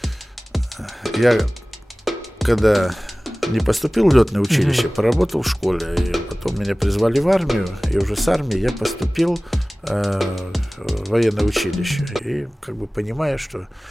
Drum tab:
HH |xxx-xxxxx-x-xxx-|xxx-x-xxx-x-xxx-|xxx-x-xxx-x-xxx-|xxx-x-xxx-x-xxx-|
SD |------------oo-o|--------o-------|o-----o-o-------|--------o-------|
T1 |----------------|----------------|----------------|----------------|
T2 |----------------|----------------|----------------|----------------|
BD |o-----o---------|o-----------o-o-|----------o-----|o-----------o---|

HH |xxx-x-xxx-x-xxx-|xxx-x-xxx-x-xxx-|xxx-x-xxx-x-xxx-|xxx-x-xxx-x-xxx-|
SD |------o-o-------|--------o-------|o-----o-o-------|--------o-------|
T1 |----------------|----------------|----------------|----------------|
T2 |----------------|----------------|----------------|----------------|
BD |o-----o---------|o-----------o-o-|----------o-----|o-----------o---|

HH |xxx-xxxxx-x-xxx-|
SD |------o-o------o|
T1 |----------o-----|
T2 |------------oo--|
BD |o-----o---------|